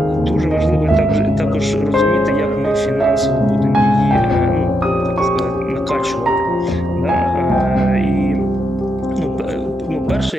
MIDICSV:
0, 0, Header, 1, 2, 480
1, 0, Start_track
1, 0, Tempo, 720288
1, 595, Time_signature, 9, 3, 24, 8
1, 3943, Tempo, 778210
1, 4423, Tempo, 848656
1, 6461, End_track
2, 0, Start_track
2, 0, Title_t, "Grand piano"
2, 0, Program_c, 0, 0
2, 0, Control_c, 0, 64, 127
2, 0, Note_on_c, 0, 32, 45
2, 0, Note_on_c, 0, 51, 39
2, 0, Note_on_c, 0, 60, 40
2, 0, Note_on_c, 0, 68, 39
2, 0, Note_on_c, 0, 77, 61
2, 0, Note_on_c, 0, 79, 59
2, 0, Note_on_c, 0, 80, 69
2, 0, Note_on_c, 0, 84, 63
2, 108, Note_on_c, 0, 39, 39
2, 181, Note_off_c, 0, 51, 0
2, 235, Note_on_c, 0, 51, 35
2, 305, Note_off_c, 0, 39, 0
2, 340, Note_on_c, 0, 75, 63
2, 346, Note_off_c, 0, 77, 0
2, 356, Note_on_c, 0, 39, 36
2, 429, Note_off_c, 0, 51, 0
2, 479, Note_on_c, 0, 51, 37
2, 549, Note_off_c, 0, 39, 0
2, 569, Note_off_c, 0, 32, 0
2, 589, Note_off_c, 0, 75, 0
2, 589, Note_on_c, 0, 76, 70
2, 597, Note_off_c, 0, 51, 0
2, 603, Note_on_c, 0, 32, 50
2, 604, Control_c, 0, 64, 0
2, 605, Note_off_c, 0, 68, 0
2, 608, Note_off_c, 0, 80, 0
2, 608, Note_off_c, 0, 84, 0
2, 610, Note_off_c, 0, 60, 0
2, 610, Note_off_c, 0, 79, 0
2, 715, Control_c, 0, 64, 127
2, 723, Note_on_c, 0, 44, 41
2, 841, Note_on_c, 0, 49, 39
2, 908, Note_off_c, 0, 44, 0
2, 952, Note_on_c, 0, 61, 41
2, 1026, Note_off_c, 0, 49, 0
2, 1069, Note_on_c, 0, 68, 39
2, 1141, Note_off_c, 0, 61, 0
2, 1190, Note_on_c, 0, 61, 40
2, 1259, Note_off_c, 0, 68, 0
2, 1292, Note_on_c, 0, 72, 82
2, 1303, Note_off_c, 0, 76, 0
2, 1304, Note_on_c, 0, 68, 47
2, 1378, Note_off_c, 0, 61, 0
2, 1421, Note_on_c, 0, 61, 45
2, 1492, Note_off_c, 0, 68, 0
2, 1520, Note_on_c, 0, 73, 56
2, 1533, Note_off_c, 0, 72, 0
2, 1538, Note_on_c, 0, 68, 43
2, 1609, Note_off_c, 0, 61, 0
2, 1656, Note_on_c, 0, 61, 42
2, 1726, Note_off_c, 0, 68, 0
2, 1762, Note_on_c, 0, 75, 64
2, 1765, Note_off_c, 0, 73, 0
2, 1777, Note_on_c, 0, 68, 45
2, 1846, Note_off_c, 0, 61, 0
2, 1899, Note_on_c, 0, 61, 44
2, 1969, Note_off_c, 0, 68, 0
2, 2002, Note_on_c, 0, 76, 72
2, 2011, Note_off_c, 0, 75, 0
2, 2019, Note_on_c, 0, 68, 46
2, 2094, Note_off_c, 0, 61, 0
2, 2148, Note_on_c, 0, 49, 45
2, 2217, Note_off_c, 0, 68, 0
2, 2272, Note_on_c, 0, 44, 46
2, 2343, Note_off_c, 0, 49, 0
2, 2393, Note_on_c, 0, 49, 44
2, 2465, Note_off_c, 0, 44, 0
2, 2497, Note_on_c, 0, 80, 74
2, 2503, Note_off_c, 0, 76, 0
2, 2512, Note_on_c, 0, 44, 44
2, 2585, Note_off_c, 0, 49, 0
2, 2640, Note_on_c, 0, 49, 43
2, 2704, Note_off_c, 0, 44, 0
2, 2728, Note_off_c, 0, 32, 0
2, 2738, Note_on_c, 0, 79, 72
2, 2744, Note_off_c, 0, 80, 0
2, 2753, Note_on_c, 0, 34, 52
2, 2755, Note_off_c, 0, 49, 0
2, 2759, Control_c, 0, 64, 0
2, 2847, Control_c, 0, 64, 127
2, 2871, Note_on_c, 0, 41, 46
2, 2988, Note_on_c, 0, 53, 42
2, 3060, Note_off_c, 0, 41, 0
2, 3110, Note_on_c, 0, 61, 44
2, 3177, Note_off_c, 0, 53, 0
2, 3213, Note_on_c, 0, 87, 73
2, 3218, Note_off_c, 0, 79, 0
2, 3228, Note_on_c, 0, 67, 46
2, 3296, Note_off_c, 0, 61, 0
2, 3345, Note_on_c, 0, 61, 38
2, 3415, Note_off_c, 0, 67, 0
2, 3449, Note_on_c, 0, 85, 67
2, 3455, Note_off_c, 0, 87, 0
2, 3465, Note_on_c, 0, 67, 46
2, 3532, Note_off_c, 0, 61, 0
2, 3581, Note_on_c, 0, 61, 44
2, 3653, Note_off_c, 0, 67, 0
2, 3699, Note_on_c, 0, 67, 42
2, 3773, Note_off_c, 0, 61, 0
2, 3824, Note_on_c, 0, 61, 42
2, 3893, Note_off_c, 0, 67, 0
2, 3926, Note_on_c, 0, 84, 67
2, 3937, Note_off_c, 0, 85, 0
2, 3940, Note_on_c, 0, 67, 43
2, 4013, Note_off_c, 0, 61, 0
2, 4054, Note_on_c, 0, 61, 40
2, 4126, Note_off_c, 0, 67, 0
2, 4154, Note_on_c, 0, 82, 74
2, 4167, Note_off_c, 0, 84, 0
2, 4169, Note_on_c, 0, 67, 42
2, 4245, Note_off_c, 0, 61, 0
2, 4285, Note_on_c, 0, 53, 39
2, 4368, Note_off_c, 0, 67, 0
2, 4415, Note_on_c, 0, 41, 38
2, 4488, Note_off_c, 0, 53, 0
2, 4533, Note_on_c, 0, 53, 34
2, 4610, Note_off_c, 0, 41, 0
2, 4646, Note_on_c, 0, 80, 64
2, 4653, Note_off_c, 0, 82, 0
2, 4661, Note_on_c, 0, 41, 33
2, 4732, Note_off_c, 0, 53, 0
2, 4781, Note_on_c, 0, 53, 36
2, 4856, Note_off_c, 0, 41, 0
2, 4878, Note_on_c, 0, 36, 43
2, 4884, Note_off_c, 0, 34, 0
2, 4886, Note_on_c, 0, 79, 59
2, 4898, Note_off_c, 0, 80, 0
2, 4904, Note_off_c, 0, 53, 0
2, 4915, Control_c, 0, 64, 0
2, 5015, Control_c, 0, 64, 127
2, 5020, Note_on_c, 0, 43, 36
2, 5137, Note_on_c, 0, 53, 32
2, 5212, Note_off_c, 0, 43, 0
2, 5259, Note_on_c, 0, 60, 37
2, 5329, Note_off_c, 0, 53, 0
2, 5378, Note_on_c, 0, 67, 35
2, 5450, Note_off_c, 0, 60, 0
2, 5498, Note_on_c, 0, 60, 31
2, 5571, Note_off_c, 0, 67, 0
2, 5618, Note_on_c, 0, 67, 37
2, 5691, Note_off_c, 0, 60, 0
2, 5741, Note_on_c, 0, 60, 40
2, 5813, Note_off_c, 0, 67, 0
2, 5862, Note_on_c, 0, 67, 35
2, 5936, Note_off_c, 0, 60, 0
2, 5980, Note_on_c, 0, 60, 34
2, 6057, Note_off_c, 0, 67, 0
2, 6099, Note_on_c, 0, 67, 35
2, 6175, Note_off_c, 0, 60, 0
2, 6223, Note_on_c, 0, 60, 34
2, 6293, Note_off_c, 0, 67, 0
2, 6307, Note_off_c, 0, 36, 0
2, 6338, Note_on_c, 0, 36, 43
2, 6342, Note_off_c, 0, 60, 0
2, 6354, Control_c, 0, 64, 0
2, 6461, Note_off_c, 0, 36, 0
2, 6461, Note_off_c, 0, 79, 0
2, 6461, End_track
0, 0, End_of_file